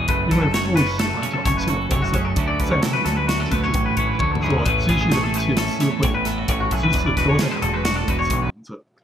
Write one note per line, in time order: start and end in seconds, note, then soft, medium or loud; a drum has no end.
0.00 0.12 E3 medium
0.00 0.55 F#4 medium
0.08 0.29 F#1 medium
0.08 1.90 F#2 medium
0.08 0.98 A3 medium
0.08 0.31 B4 medium
0.08 kick loud
0.08 closed hi-hat medium
0.31 1.11 F#1 medium
0.31 0.76 C#4 medium
0.31 0.42 A4 medium
0.31 kick medium
0.31 snare soft
0.31 closed hi-hat medium
0.43 0.54 A4 medium
0.54 2.35 F#3 medium
0.54 1.69 F#4 medium
0.54 0.65 C#5 medium
0.54 snare medium
0.54 closed hi-hat medium
0.65 0.75 A4 medium
0.76 0.86 B3 medium
0.76 0.99 B4 medium
0.76 snare soft
0.76 closed hi-hat medium
0.86 1.22 C#4 soft
0.99 1.91 A3 medium
0.99 1.22 A4 medium
0.99 snare loud
0.99 closed hi-hat medium
1.22 2.35 C#3 medium
1.22 2.14 C#4 medium
1.22 1.33 C#5 medium
1.22 closed hi-hat medium
1.33 1.45 A4 medium
1.45 1.86 F#1 medium
1.45 1.57 C#5 medium
1.45 kick loud
1.45 snare soft
1.45 closed hi-hat medium
1.57 1.68 B4 medium
1.68 2.35 F#4 medium
1.68 1.91 A4 medium
1.68 closed hi-hat medium
1.91 2.12 F#1 medium
1.91 2.35 F#2 medium
1.91 2.38 A3 medium
1.91 2.03 C#5 medium
1.91 kick medium
1.91 closed hi-hat medium
2.02 2.13 F#4 medium
2.13 2.34 F#1 medium
2.13 2.39 C#4 medium
2.13 2.25 G#4 medium
2.13 kick medium
2.13 closed hi-hat medium
2.25 2.48 A4 medium
2.36 2.57 D2 medium
2.36 4.20 D3 medium
2.36 2.82 F#3 medium
2.36 3.29 A3 medium
2.36 2.60 C#4 medium
2.36 2.83 E4 medium
2.36 kick loud
2.36 closed hi-hat medium
2.48 2.59 D5 medium
2.59 2.80 D2 medium
2.59 3.06 C#4 soft
2.59 2.71 B4 medium
2.59 kick medium
2.59 closed hi-hat medium
2.71 2.81 C#5 medium
2.81 4.63 F#3 medium
2.81 3.99 E4 soft
2.81 2.93 A4 medium
2.81 snare loud
2.81 closed hi-hat medium
2.93 3.04 B4 medium
3.05 3.46 D2 medium
3.05 3.53 C#4 medium
3.05 3.16 A4 medium
3.05 snare soft
3.05 closed hi-hat medium
3.17 3.28 B4 medium
3.28 4.21 A3 medium
3.28 3.40 F#4 medium
3.28 snare loud
3.28 closed hi-hat medium
3.40 3.51 A4 medium
3.51 3.72 D2 medium
3.51 4.21 A2 medium
3.51 3.64 B3 soft
3.51 3.63 B4 medium
3.51 kick medium
3.51 closed hi-hat medium
3.64 4.44 C#4 soft
3.64 3.85 C#5 medium
3.74 3.95 A1 loud
3.74 kick loud
3.74 closed hi-hat medium
3.86 3.97 B4 medium
3.97 4.17 A1 medium
3.97 4.70 E4 medium
3.97 4.08 C#5 medium
3.97 kick medium
3.97 closed hi-hat medium
4.08 4.19 B4 medium
4.19 4.40 D2 medium
4.19 4.64 D3 medium
4.19 4.64 A3 soft
4.19 4.31 C#5 medium
4.19 kick medium
4.19 high tom soft
4.31 4.42 A4 medium
4.35 mid tom medium
4.42 4.63 D2 medium
4.42 4.65 C#4 medium
4.42 4.65 G#4 medium
4.50 floor tom medium
4.65 4.86 A1 medium
4.65 6.48 A2 medium
4.65 5.11 A3 medium
4.65 5.58 C#4 medium
4.65 4.89 B4 medium
4.65 kick loud
4.65 closed hi-hat medium
4.70 4.90 E4 medium
4.70 5.13 G#4 medium
4.89 5.69 A1 medium
4.89 5.37 E4 medium
4.89 5.00 G#4 medium
4.89 kick medium
4.89 closed hi-hat medium
5.01 5.12 G#4 medium
5.12 6.92 A3 medium
5.12 6.26 G#4 soft
5.12 5.23 C#5 medium
5.12 snare loud
5.12 closed hi-hat medium
5.24 5.35 A4 medium
5.34 5.81 E4 medium
5.34 5.58 B4 medium
5.34 closed hi-hat medium
5.57 6.48 C#4 medium
5.57 5.81 A4 medium
5.57 snare loud
5.57 closed hi-hat medium
5.80 6.49 E2 medium
5.80 6.27 E4 soft
5.80 5.92 C#5 medium
5.80 snare soft
5.80 closed hi-hat medium
5.92 6.03 A4 medium
6.03 6.43 A1 medium
6.03 6.14 C#5 medium
6.03 kick loud
6.03 closed hi-hat medium
6.14 6.26 B4 medium
6.25 6.38 E4 medium
6.25 6.49 A4 medium
6.25 snare soft
6.25 closed hi-hat medium
6.38 6.95 F#4 soft
6.48 6.68 A1 medium
6.48 6.94 A2 medium
6.48 6.92 C#4 medium
6.48 6.60 C#5 medium
6.48 kick medium
6.48 closed hi-hat medium
6.60 6.72 F#4 medium
6.71 6.91 B1 medium
6.71 6.98 E4 medium
6.71 6.83 G#4 medium
6.71 kick medium
6.71 closed hi-hat medium
6.83 7.06 B4 medium
6.93 7.14 E1 medium
6.93 8.08 E2 medium
6.93 7.86 D4 medium
6.93 kick loud
6.93 closed hi-hat medium
7.06 7.17 D5 medium
7.17 7.37 E1 medium
7.17 7.63 F#4 medium
7.17 7.29 B4 medium
7.17 kick medium
7.17 snare soft
7.17 closed hi-hat medium
7.29 7.40 C#5 medium
7.39 8.50 G#3 medium
7.39 8.50 G#4 medium
7.39 7.51 A4 medium
7.39 snare loud
7.39 closed hi-hat medium
7.51 7.62 B4 medium
7.62 8.03 E1 medium
7.62 8.10 F#4 medium
7.62 7.74 A4 medium
7.62 closed hi-hat soft
7.74 7.84 B4 medium
7.84 8.50 D4 medium
7.84 7.96 F#4 medium
7.84 snare loud
7.84 closed hi-hat medium
7.96 8.08 A4 medium
8.08 8.28 E1 medium
8.08 8.50 E2 medium
8.08 8.50 F#4 medium
8.08 8.18 B4 medium
8.08 kick medium
8.08 closed hi-hat medium
8.19 8.42 C#5 medium
8.30 8.50 B1 loud
8.30 kick loud
8.30 closed hi-hat medium
8.42 8.50 B4 medium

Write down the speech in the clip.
因为父喜欢叫一切的丰盛在他里面居住，所积蓄的一切智慧、知识都在他里面藏着。